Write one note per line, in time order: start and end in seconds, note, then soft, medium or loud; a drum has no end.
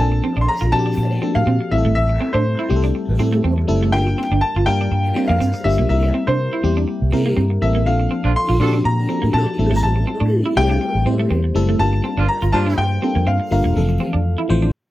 0.00 0.19 A#1 loud
0.00 0.65 F3 medium
0.00 0.66 A#3 medium
0.00 0.66 C4 medium
0.00 0.66 D4 medium
0.00 0.66 A4 medium
0.00 0.43 A5 loud
0.12 muted clean electric guitar stroke soft
0.24 0.33 C4 medium
0.37 0.46 A#1 medium
0.37 0.45 D4 medium
0.41 0.48 C6 medium
0.48 0.74 A#5 loud
0.61 0.71 A#1 loud
0.61 0.69 F4 medium
0.72 0.93 A#2 medium
0.72 1.17 F3 medium
0.72 1.17 A#3 medium
0.72 1.17 C4 medium
0.72 1.17 D4 medium
0.72 0.79 F#4 medium
0.72 1.37 A5 loud
0.72 muted clean electric guitar stroke soft
0.79 1.20 G4 loud
0.86 0.94 D4 medium
0.97 1.18 A#2 medium
0.97 muted clean electric guitar stroke soft
1.22 1.66 F3 medium
1.22 1.66 A#3 medium
1.22 1.31 C4 medium
1.22 1.67 C4 medium
1.22 1.67 D4 medium
1.22 1.67 A4 medium
1.35 1.45 A2 medium
1.35 1.43 A#3 medium
1.35 1.72 F5 loud
1.47 1.58 A#2 loud
1.47 1.56 C4 medium
1.61 muted clean electric guitar stroke soft
1.71 1.87 A1 medium
1.71 2.60 G3 medium
1.71 2.60 A3 medium
1.71 2.61 C4 medium
1.71 2.61 E4 medium
1.71 1.78 G4 medium
1.71 1.94 E5 medium
1.78 2.64 A4 medium
1.85 1.94 G#1 medium
1.85 1.93 A3 medium
1.95 2.17 A1 loud
1.95 2.35 E5 loud
2.09 muted clean electric guitar stroke soft
2.21 2.30 C4 medium
2.33 2.54 A2 medium
2.33 2.42 D4 medium
2.33 2.79 C5 medium
2.59 2.67 E4 medium
2.69 2.91 C2 loud
2.69 3.14 G3 medium
2.69 3.14 A3 medium
2.69 3.14 C4 medium
2.69 3.14 E4 medium
2.69 2.77 G4 medium
2.69 muted clean electric guitar stroke soft
2.76 3.18 A4 medium
2.84 2.91 D4 medium
2.95 muted clean electric guitar stroke soft
3.09 3.18 A1 medium
3.19 3.40 A2 loud
3.19 3.63 G3 medium
3.19 3.64 A3 medium
3.19 3.64 C4 medium
3.19 3.28 C4 medium
3.19 3.64 E4 medium
3.19 3.64 A4 medium
3.32 3.40 A3 medium
3.44 3.64 E2 loud
3.44 3.53 C4 medium
3.58 muted clean electric guitar stroke soft
3.67 3.94 F#1 medium
3.67 3.90 G3 loud
3.67 3.90 A3 medium
3.67 3.90 C4 loud
3.67 3.91 E4 medium
3.67 3.91 A4 loud
3.83 3.90 A3 medium
3.92 4.14 G1 loud
3.92 4.59 G3 medium
3.92 4.60 A#3 medium
3.92 4.60 D4 medium
3.92 4.60 F4 medium
3.92 4.60 A#4 medium
3.92 4.43 G5 loud
4.07 muted clean electric guitar stroke soft
4.18 4.27 C4 medium
4.31 4.41 G1 loud
4.31 4.39 D4 medium
4.41 4.67 A5 loud
4.56 4.65 G1 loud
4.56 4.64 F4 medium
4.66 4.87 G2 loud
4.66 5.11 G3 medium
4.66 5.11 A#3 medium
4.66 5.11 D4 medium
4.66 5.12 F4 medium
4.66 5.12 A#4 loud
4.66 5.31 G5 loud
4.66 muted clean electric guitar stroke soft
4.81 4.89 D4 medium
4.92 5.12 G2 medium
4.92 muted clean electric guitar stroke soft
5.15 5.60 G3 medium
5.15 5.60 A#3 medium
5.15 5.25 C4 medium
5.15 5.60 D4 medium
5.15 5.61 F4 medium
5.15 5.61 C5 medium
5.28 5.39 F2 medium
5.28 5.37 A#3 medium
5.28 5.66 F5 medium
5.40 5.52 G2 loud
5.40 5.50 C4 medium
5.54 muted clean electric guitar stroke soft
5.64 5.76 G1 medium
5.64 5.87 G3 medium
5.64 5.87 A#3 medium
5.64 5.87 D4 medium
5.64 5.88 F4 medium
5.64 5.88 G4 medium
5.64 5.88 E5 medium
5.78 5.88 B1 loud
5.78 5.86 A#3 medium
5.89 6.10 C2 loud
5.89 6.56 G3 medium
5.89 6.56 A#3 medium
5.89 6.56 C4 medium
5.89 6.57 E4 medium
5.89 6.57 A#4 medium
5.89 6.29 E5 medium
6.03 muted clean electric guitar stroke soft
6.14 6.23 C4 medium
6.27 6.48 C3 medium
6.27 6.35 D4 medium
6.27 6.73 C5 medium
6.53 6.60 E4 medium
6.63 6.84 E2 medium
6.63 7.08 G3 medium
6.63 7.08 A#3 medium
6.63 7.08 C4 medium
6.63 7.08 E4 medium
6.63 7.08 G4 loud
6.63 muted clean electric guitar stroke soft
6.77 6.85 D4 medium
6.88 muted clean electric guitar stroke soft
7.02 7.11 C2 medium
7.12 7.33 C3 medium
7.12 7.57 G3 medium
7.12 7.57 A#3 medium
7.12 7.22 C4 medium
7.12 7.57 C4 medium
7.12 7.57 E4 medium
7.12 7.57 A#4 medium
7.26 7.34 A#3 medium
7.37 7.58 G2 loud
7.37 7.46 C4 medium
7.50 muted clean electric guitar stroke soft
7.61 7.86 A1 medium
7.61 7.84 G3 medium
7.61 7.84 A#3 medium
7.61 7.84 C4 medium
7.61 7.84 E4 medium
7.61 7.84 A4 medium
7.61 7.87 E5 medium
7.75 7.83 A#3 medium
7.86 8.07 A#1 loud
7.86 8.53 F3 medium
7.86 8.53 A#3 medium
7.86 8.53 C4 medium
7.86 8.53 D4 medium
7.86 8.53 A4 medium
7.86 8.37 F5 medium
8.00 muted clean electric guitar stroke soft
8.11 8.20 C4 medium
8.24 8.34 A#1 medium
8.24 8.34 F3 medium
8.24 8.34 C4 medium
8.24 8.34 D4 medium
8.24 8.32 D4 medium
8.24 8.34 F4 medium
8.36 8.87 C6 loud
8.49 8.59 A#1 medium
8.49 8.57 F4 medium
8.60 8.81 A#2 loud
8.60 9.05 F3 loud
8.60 8.76 A3 medium
8.60 9.05 A#3 medium
8.60 9.05 C4 medium
8.60 8.76 D4 medium
8.60 9.05 D4 medium
8.60 8.76 F4 medium
8.60 8.67 F#4 medium
8.60 8.76 A4 loud
8.60 muted clean electric guitar stroke soft
8.67 9.08 G4 loud
8.73 8.81 D4 medium
8.84 9.05 A#2 loud
8.84 9.36 A#5 loud
8.84 muted clean electric guitar stroke soft
9.08 9.53 F3 medium
9.08 9.54 A#3 medium
9.08 9.18 C4 medium
9.08 9.54 C4 medium
9.08 9.54 D4 medium
9.08 9.54 A4 medium
9.22 9.32 A2 medium
9.22 9.30 A#3 medium
9.33 9.45 A#2 loud
9.33 9.43 C4 medium
9.33 9.78 A5 loud
9.47 muted clean electric guitar stroke soft
9.58 9.73 A1 medium
9.58 10.47 G3 medium
9.58 10.47 A3 medium
9.58 10.47 C4 medium
9.58 10.48 E4 medium
9.58 10.48 A4 medium
9.71 9.81 G#1 medium
9.71 9.79 A3 medium
9.76 9.83 A#5 medium
9.83 10.03 A1 loud
9.83 10.29 A5 medium
9.96 muted clean electric guitar stroke soft
10.07 10.16 C4 medium
10.20 10.41 A2 medium
10.20 10.28 D4 medium
10.46 10.53 E4 medium
10.56 10.77 C2 loud
10.56 11.01 G3 medium
10.56 11.01 A3 medium
10.56 11.01 C4 medium
10.56 11.01 E4 medium
10.56 11.01 G4 loud
10.56 11.03 G5 loud
10.56 muted clean electric guitar stroke soft
10.70 10.77 D4 medium
10.81 muted clean electric guitar stroke soft
10.95 11.04 A1 loud
11.06 11.26 A2 medium
11.06 11.50 G3 medium
11.06 11.50 A3 medium
11.06 11.15 C4 medium
11.06 11.50 C4 medium
11.06 11.50 E4 medium
11.06 11.51 C5 medium
11.19 11.27 A3 medium
11.31 11.51 E2 loud
11.31 11.40 C4 medium
11.44 muted clean electric guitar stroke soft
11.54 11.75 F#1 loud
11.54 11.77 G3 loud
11.54 11.77 A3 medium
11.54 11.77 C4 medium
11.54 11.77 E4 medium
11.54 11.78 A4 loud
11.69 11.76 A3 medium
11.79 12.00 G1 loud
11.79 12.46 G3 medium
11.79 12.46 A#3 medium
11.79 12.46 D4 medium
11.79 12.46 F4 medium
11.79 12.46 A#4 medium
11.79 12.30 A5 loud
11.93 muted clean electric guitar stroke soft
12.04 12.13 C4 medium
12.16 12.27 G1 loud
12.16 12.27 F3 medium
12.16 12.27 A#3 medium
12.16 12.26 D4 medium
12.16 12.25 D4 medium
12.16 12.27 F4 loud
12.28 12.54 A#5 loud
12.42 12.52 G1 loud
12.42 12.50 F4 medium
12.52 12.73 G2 loud
12.52 12.85 F3 loud
12.52 12.97 G3 medium
12.52 12.97 A#3 medium
12.52 12.85 A#3 loud
12.52 12.98 D4 medium
12.52 12.85 D4 loud
12.52 12.85 F4 loud
12.52 12.98 F4 medium
12.52 12.98 C5 loud
12.52 12.58 A5 loud
12.52 muted clean electric guitar stroke soft
12.66 12.74 D4 medium
12.78 12.98 G2 medium
12.78 13.28 G5 loud
12.78 muted clean electric guitar stroke soft
13.02 13.47 G3 medium
13.02 13.47 A#3 medium
13.02 13.11 C4 medium
13.02 13.47 D4 medium
13.02 13.47 F4 medium
13.02 13.47 A4 medium
13.15 13.25 F2 loud
13.15 13.23 A#3 medium
13.27 13.38 G2 loud
13.27 13.36 C4 medium
13.27 13.50 F5 medium
13.40 muted clean electric guitar stroke soft
13.51 13.62 G1 medium
13.51 13.73 G3 medium
13.51 13.73 A#3 medium
13.51 13.74 D4 medium
13.51 13.74 F4 medium
13.51 13.74 A#4 loud
13.51 14.72 F5 medium
13.64 13.74 E1 medium
13.64 13.72 A#3 medium
13.76 13.96 F1 loud
13.76 14.43 E3 medium
13.76 14.42 F3 medium
13.76 14.43 A3 medium
13.76 14.43 C4 medium
13.76 14.43 A4 medium
13.89 muted clean electric guitar stroke soft
14.00 14.09 C4 medium
14.13 14.34 F2 loud
14.13 14.21 D4 medium
14.38 14.46 E4 medium
14.49 14.70 A1 medium
14.49 14.72 E3 loud
14.49 14.72 F3 loud
14.49 14.72 A3 loud
14.49 14.72 C4 loud
14.49 14.72 C5 loud
14.49 muted clean electric guitar stroke soft
14.62 14.70 D4 medium